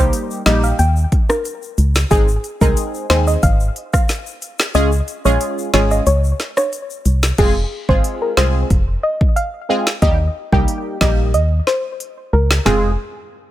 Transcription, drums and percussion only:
0.13 closed hi-hat loud
0.13 shaker medium
0.31 shaker medium
0.46 snare loud
0.46 closed hi-hat medium
0.64 shaker medium
0.79 closed hi-hat medium
0.79 shaker medium
0.96 shaker soft
1.12 kick medium
1.12 closed hi-hat medium
1.30 cross-stick loud
1.30 high timbale medium
1.30 shaker medium
1.45 closed hi-hat medium
1.45 shaker medium
1.62 shaker soft
1.78 closed hi-hat medium
1.78 shaker medium
1.95 snare loud
1.95 shaker medium
2.11 kick loud
2.11 closed hi-hat medium
2.11 shaker medium
2.28 shaker medium
2.44 closed hi-hat medium
2.44 shaker medium
2.61 kick medium
2.61 shaker medium
2.77 closed hi-hat medium
2.77 shaker medium
2.94 shaker medium
3.10 snare loud
3.10 closed hi-hat medium
3.27 shaker medium
3.43 kick medium
3.43 closed hi-hat medium
3.43 shaker medium
3.60 shaker soft
3.76 closed hi-hat medium
3.94 kick medium
3.94 cross-stick loud
3.94 shaker medium
4.09 snare medium
4.09 closed hi-hat medium
4.09 shaker medium
4.26 shaker medium
4.42 closed hi-hat medium
4.42 shaker medium
4.59 snare loud
4.59 shaker medium
4.75 closed hi-hat medium
4.75 shaker medium
4.92 shaker medium
5.08 closed hi-hat soft
5.08 shaker medium
5.25 shaker medium
5.41 closed hi-hat medium
5.41 shaker medium
5.58 shaker medium
5.74 snare loud
5.74 closed hi-hat soft
5.91 shaker medium
6.07 closed hi-hat medium
6.07 shaker medium
6.24 shaker soft
6.40 snare medium
6.40 closed hi-hat medium
6.57 cross-stick loud
6.57 high timbale medium
6.57 shaker medium
6.73 closed hi-hat medium
6.73 shaker medium
6.90 shaker soft
7.05 closed hi-hat medium
7.05 shaker medium
7.23 snare loud
7.23 shaker medium
7.38 kick loud
7.38 closed hi-hat medium
7.38 crash medium
7.89 kick medium
8.04 closed hi-hat medium
8.37 snare loud
8.70 kick medium
8.70 closed hi-hat medium
9.21 kick medium
9.37 closed hi-hat medium
9.87 snare loud
10.02 kick loud
10.02 closed hi-hat medium
10.53 kick medium
10.68 closed hi-hat medium
11.01 kick medium
11.01 snare loud
11.34 closed hi-hat medium
11.67 snare medium
12.00 closed hi-hat medium
12.51 snare loud
12.66 snare loud
12.66 floor tom loud

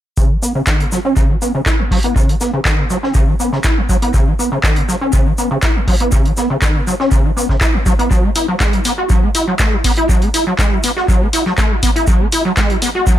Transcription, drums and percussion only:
0.17 kick loud
0.17 shaker medium
0.43 shaker medium
0.67 kick loud
0.67 snare loud
0.67 clap loud
0.67 shaker medium
0.80 closed hi-hat soft
0.92 snare soft
0.92 shaker medium
1.17 kick loud
1.17 shaker medium
1.42 shaker medium
1.66 kick loud
1.66 snare loud
1.66 clap loud
1.66 shaker medium
1.91 kick medium
1.91 open hi-hat medium
2.03 closed hi-hat soft
2.16 kick loud
2.16 shaker medium
2.29 closed hi-hat soft
2.41 snare soft
2.41 shaker medium
2.65 kick loud
2.65 snare loud
2.65 clap loud
2.65 shaker medium
2.90 shaker medium
3.03 snare soft
3.14 kick loud
3.14 shaker medium
3.40 shaker medium
3.52 snare soft
3.64 kick loud
3.64 snare loud
3.64 clap loud
3.64 shaker medium
3.89 kick medium
3.89 shaker medium
4.02 closed hi-hat soft
4.14 kick loud
4.14 shaker medium
4.40 shaker medium
4.63 kick loud
4.63 snare loud
4.63 clap loud
4.63 shaker medium
4.76 closed hi-hat soft
4.89 snare soft
4.89 shaker medium
5.13 kick loud
5.13 shaker medium
5.38 shaker medium
5.62 kick loud
5.62 snare loud
5.62 clap loud
5.62 shaker medium
5.88 kick medium
5.88 open hi-hat medium
6.00 closed hi-hat soft
6.12 kick loud
6.12 shaker medium
6.25 closed hi-hat soft
6.37 snare soft
6.37 shaker medium
6.62 kick loud
6.62 snare loud
6.62 clap loud
6.62 shaker medium
6.87 shaker medium
7.00 snare soft
7.12 kick loud
7.12 shaker medium
7.38 shaker medium
7.49 kick medium
7.49 snare soft
7.61 kick loud
7.61 snare loud
7.61 clap loud
7.61 shaker medium
7.86 kick medium
7.86 shaker medium
7.99 closed hi-hat soft
8.11 kick loud
8.11 shaker medium
8.36 open hi-hat loud
8.36 shaker medium
8.60 kick loud
8.60 snare loud
8.60 clap loud
8.60 shaker medium
8.73 closed hi-hat soft
8.85 snare soft
8.85 open hi-hat loud
8.85 shaker medium
9.10 kick loud
9.10 shaker medium
9.35 open hi-hat medium
9.35 shaker medium
9.59 kick loud
9.59 snare loud
9.59 clap loud
9.59 shaker medium
9.84 kick medium
9.84 open hi-hat loud
9.84 open hi-hat medium
9.97 closed hi-hat soft
10.09 kick loud
10.09 shaker medium
10.22 closed hi-hat soft
10.34 snare soft
10.34 open hi-hat loud
10.34 shaker medium
10.59 kick loud
10.59 snare loud
10.59 clap loud
10.59 shaker medium
10.83 open hi-hat loud
10.83 shaker medium
10.97 snare soft
11.08 kick loud
11.08 shaker medium
11.33 open hi-hat medium
11.33 shaker medium
11.46 snare soft
11.58 kick loud
11.58 snare loud
11.58 clap loud
11.58 shaker medium
11.83 kick medium
11.83 open hi-hat loud
11.83 shaker medium
11.96 closed hi-hat soft
12.07 kick loud
12.07 shaker medium
12.32 open hi-hat loud
12.32 shaker medium
12.57 kick loud
12.57 snare loud
12.57 clap loud
12.57 shaker medium
12.70 closed hi-hat soft
12.82 snare soft
12.82 open hi-hat loud
12.82 shaker medium
13.07 kick loud
13.07 shaker medium

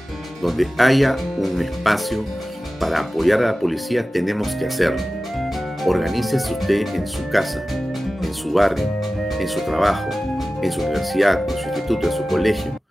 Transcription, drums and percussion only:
0.08 kick medium
0.08 ride soft
0.23 cross-stick medium
0.35 ride soft
0.47 kick medium
0.47 cross-stick medium
0.47 ride soft
0.63 kick medium
0.63 ride soft
0.77 cross-stick medium
0.89 ride soft
1.01 kick medium
1.01 cross-stick medium
1.01 ride soft
1.17 kick medium
1.17 cross-stick medium
1.17 ride soft
1.44 cross-stick medium
1.44 ride soft
1.56 kick medium
1.56 ride soft
1.72 kick medium
1.72 cross-stick soft
1.72 ride soft
1.98 cross-stick medium
1.98 ride soft
2.10 kick medium
2.10 cross-stick medium
2.10 ride soft
2.26 kick medium
2.26 ride soft
2.40 cross-stick medium
2.52 ride soft
2.64 kick medium
2.64 cross-stick medium
2.64 ride soft
2.80 kick medium
2.80 ride soft
2.95 cross-stick medium
3.07 ride soft
3.19 kick medium
3.19 cross-stick medium
3.19 ride soft
4.43 kick medium
4.43 cross-stick medium
4.43 closed hi-hat medium
4.69 cross-stick medium
4.69 closed hi-hat soft
4.82 kick medium
4.97 kick medium
4.97 cross-stick medium
4.97 closed hi-hat medium
5.12 closed hi-hat soft
5.24 cross-stick medium
5.24 closed hi-hat soft
5.36 kick medium
5.36 closed hi-hat soft
5.52 kick medium
5.52 cross-stick medium
5.52 closed hi-hat medium
5.67 closed hi-hat soft
5.78 cross-stick medium
5.78 closed hi-hat soft
5.90 kick medium
5.90 closed hi-hat soft
6.06 kick medium
6.06 cross-stick medium
6.06 closed hi-hat medium
6.20 closed hi-hat soft
6.32 closed hi-hat soft
6.44 kick medium
6.44 cross-stick medium
6.44 closed hi-hat soft
6.60 kick medium
6.60 cross-stick medium
6.60 closed hi-hat medium
6.86 cross-stick medium
6.86 closed hi-hat soft
6.98 kick medium
7.14 kick medium
7.14 cross-stick medium
7.14 closed hi-hat medium
7.40 cross-stick medium
7.40 closed hi-hat soft
7.52 kick medium
7.68 kick medium
7.68 cross-stick medium
7.68 closed hi-hat medium
7.83 closed hi-hat soft
7.94 cross-stick medium
7.94 closed hi-hat soft
8.07 kick medium
8.22 kick medium
8.22 cross-stick medium
8.22 closed hi-hat medium
8.49 closed hi-hat soft
8.61 kick medium
8.61 cross-stick medium
8.61 closed hi-hat soft
8.76 kick medium
8.76 cross-stick medium
8.76 closed hi-hat medium
9.02 cross-stick medium
9.02 closed hi-hat soft
9.15 kick medium
9.30 kick medium
9.30 cross-stick medium
9.30 closed hi-hat medium
9.45 closed hi-hat soft
9.56 cross-stick medium
9.56 closed hi-hat soft
9.68 kick medium
9.68 closed hi-hat soft
9.84 kick medium
9.84 cross-stick medium
9.84 closed hi-hat medium
9.99 closed hi-hat soft
10.11 cross-stick medium
10.11 closed hi-hat soft
10.24 kick medium
10.24 closed hi-hat soft
10.40 kick medium
10.40 cross-stick medium
10.40 closed hi-hat medium
10.54 closed hi-hat soft
10.66 closed hi-hat soft
10.78 kick medium
10.78 cross-stick medium
10.78 closed hi-hat soft
10.94 kick medium
10.94 cross-stick medium
10.94 closed hi-hat medium
11.21 cross-stick medium
11.21 closed hi-hat soft
11.32 kick medium
11.48 kick medium
11.48 cross-stick medium
11.48 closed hi-hat medium
11.74 cross-stick medium
11.74 closed hi-hat soft
11.87 kick medium
12.02 kick medium
12.02 cross-stick medium
12.02 closed hi-hat medium
12.18 closed hi-hat soft
12.29 cross-stick medium
12.29 closed hi-hat soft
12.41 kick medium
12.57 kick medium
12.57 cross-stick medium
12.57 closed hi-hat medium

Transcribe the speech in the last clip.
donde haya un espacio para apoyar a la policía, tenemos que hacerlo. Organícese usted en su casa, en su barrio, en su trabajo, en su universidad, en su instituto, en su colegio,